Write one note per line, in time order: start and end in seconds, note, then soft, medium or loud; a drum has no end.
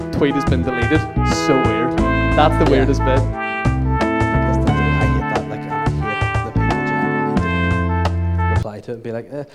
0.00 1.16 E3 loud
0.00 1.16 G#3 medium
0.00 1.16 E4 medium
0.00 1.16 B4 loud
0.30 0.46 G#4 medium
0.30 cajon slap soft
0.47 0.60 E2 loud
0.47 cajon bass medium
0.62 1.12 G4 medium
0.62 cajon slap medium
0.82 cajon bass medium
0.95 cajon bass loud
1.16 1.28 B1 medium
1.16 1.94 G#4 medium
1.30 1.61 E3 medium
1.30 1.61 E4 medium
1.30 1.62 G#4 medium
1.30 1.62 B4 medium
1.30 cajon slap loud
1.30 cajon slap medium
1.64 1.95 E3 medium
1.64 1.95 E4 medium
1.64 1.96 G#4 medium
1.64 1.96 B4 medium
1.64 cajon bass medium
1.97 3.29 A1 loud
1.97 3.85 A2 medium
1.97 3.85 A3 medium
1.97 3.85 C4 loud
1.97 3.86 E4 loud
1.97 2.47 C5 loud
1.97 cajon bass loud
2.31 cajon bass medium
2.50 2.63 A4 medium
2.66 cajon slap loud
3.00 3.16 A4 medium
3.00 cajon slap medium
3.17 cajon bass medium
3.33 3.82 G4 loud
3.33 cajon slap medium
3.51 cajon slap soft
3.65 3.94 C2 medium
3.65 cajon bass medium
3.85 4.63 A4 medium
3.99 4.31 A2 medium
3.99 4.31 A3 medium
3.99 4.31 C4 medium
3.99 4.32 E4 medium
3.99 cajon slap loud
3.99 cajon slap medium
4.20 cajon bass loud
4.32 4.63 C2 loud
4.32 4.64 A2 medium
4.32 4.64 A3 medium
4.32 4.65 C4 medium
4.32 4.65 E4 medium
4.66 4.96 D2 loud
4.66 6.55 D3 loud
4.66 6.55 A3 medium
4.66 6.56 C4 medium
4.66 5.16 C5 loud
4.66 6.56 F#5 loud
4.66 cajon bass loud
5.01 5.17 C2 medium
5.01 cajon bass medium
5.21 5.34 A4 medium
5.35 cajon slap loud
5.69 5.86 A4 medium
5.69 cajon slap soft
5.86 5.99 D2 medium
5.86 cajon bass medium
6.01 6.51 G4 loud
6.01 cajon slap medium
6.21 cajon bass medium
6.34 cajon bass loud
6.55 6.68 A1 medium
6.55 7.34 A4 medium
6.68 7.00 D3 medium
6.68 7.00 A3 medium
6.68 7.01 C4 medium
6.68 7.01 F#4 medium
6.68 cajon slap loud
6.68 cajon slap medium
7.02 7.34 D3 medium
7.02 7.34 A3 medium
7.02 7.34 C4 medium
7.02 7.35 F#4 medium
7.02 cajon slap soft
7.36 8.63 F2 loud
7.36 8.63 F3 loud
7.36 8.63 C4 medium
7.36 8.63 E4 medium
7.36 8.63 A4 loud
7.36 7.86 C5 loud
7.36 cajon bass loud
7.71 cajon bass medium
7.89 8.03 A4 medium
8.05 cajon slap loud
8.05 cajon slap medium
8.38 8.55 A4 medium
8.38 cajon slap medium
8.56 cajon bass medium